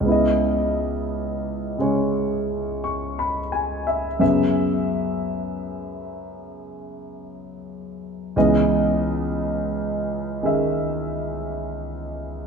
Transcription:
0.00 C#2 C#3
0.06 B3 E4
0.12 D#5
1.78 C#3 G#3 C#4 C#5
2.84 C#6
3.19 B5
3.52 G#5
3.87 E5
4.20 F#2 C#3 B3 G#4 E5
8.36 C#2 C#3 E3 B3 D#5
10.43 D#3 C#4 G#4 E5

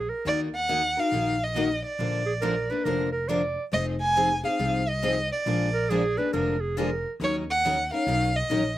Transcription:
Already playing: G#4
0.09 A#4
0.25 D#2 D#3 A#3 D#4 F#4 A#4 D5
0.55 F#5
0.69 D#3 A#3 D#4 F#4 A#4
0.97 D#4 F#4 A#4 F5
1.12 A#1 D#3 A#3 D#4 F#4 A#4
1.44 D#5
1.56 D#3 A#3 D#4 F#4 A#4
1.86 D5
1.99 A#1 D3 F3 A#3 D4 A#4
2.26 G#4
2.41 D3 F3 A#3 D4 A#4
2.70 A#3 D4 A#4 B4
2.84 F1 D3 F3 A#3 D4 A#4
3.12 A#4
3.28 D3 F3 A#3 D4 A#4 D5
3.72 F1 F3 C4 D#4 G#4 D#5
4.01 G#5
4.16 F3 C4 D#4 G#4
4.44 C4 D#4 G#4 F5
4.59 C2 F3 C4 D#4 G#4
4.89 D#5
5.02 F3 C4 D#4 G#4
5.32 D5
5.46 A#1 D3 F3 G#3 A#3 D4 F4 G#4 A#4
5.73 A#4
5.90 D3 F3 G#3 A#3 D4 F4 G#4 A#4
6.17 A#3 D4 G#4 B4
6.33 F1 D3 F3 G#3 A#3 D4 F4 G#4 A#4
6.60 G#4
6.77 D3 F3 G#3 A#3 D4 F4 G#4 A#4
7.20 D#2 D#3 F#3 C#4 D#4 A#4
7.24 C#5
7.50 F#5
7.65 D#3 F#3 C#4 D#4 A#4
7.92 C#4 D#4 A#4 F5
8.07 B1 D#3 F#3 C#4 D#4 A#4
8.35 D#5
8.50 A#1 D#3 F#3 C#4 D#4 A#4

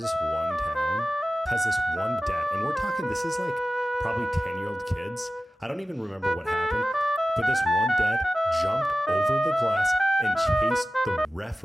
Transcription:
0.04 E5
0.51 D5
0.75 C5
0.99 D5
1.22 E5
1.46 F#5
1.96 E5
2.21 D5
2.76 C5
3.03 B4
6.23 B4
6.47 A4
6.71 B4
6.83 C5
6.94 D5
7.17 E5
7.42 F#5
7.54 G5
7.66 A5
7.89 F#5
8.12 G5
8.24 F#5
8.35 E5
8.82 D5
9.06 D#5
9.52 E5
9.77 F#5
10.00 G5
10.24 F#5
10.35 E5
10.47 D#5
10.71 B4
10.94 C5
11.06 B4
11.18 D#5

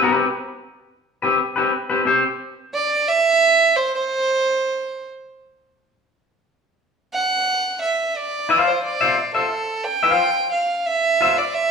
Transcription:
0.03 C4 G4 B4
1.22 C4 G4 B4
1.56 C4 G4 B4
1.90 C4 G4 B4
2.06 C4 G4 C5
2.74 D5
3.08 E5
3.76 C5
3.95 C5
7.14 F#5
7.82 E5
8.16 D5
8.49 F4 C5 F5
8.67 C5
8.83 D5
9.01 F4 C5 E5
9.35 F4 A4 C5 E5
9.84 G5
10.03 F4 C5 F5
10.52 F5
10.86 E5
11.21 F4 C5 E5
11.38 D5
11.54 E5

